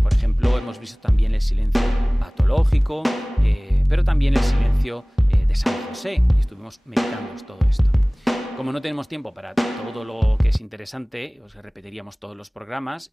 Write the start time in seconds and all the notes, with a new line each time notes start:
0.11 E1, kick, closed hi-hat
0.43 kick, snare
1.08 D#1, kick
1.75 snare, clap
2.40 kick
2.58 kick
2.73 kick
3.05 snare, clap
3.37 G#1
3.69 F#1
4.36 snare, clap
5.18 kick
5.33 E1, kick
5.66 snare, clap
6.16 A#1
6.30 kick
6.97 snare, clap
7.61 kick
7.79 kick
7.94 kick
8.27 snare, clap
9.57 snare, clap
10.22 kick
10.40 kick
10.55 kick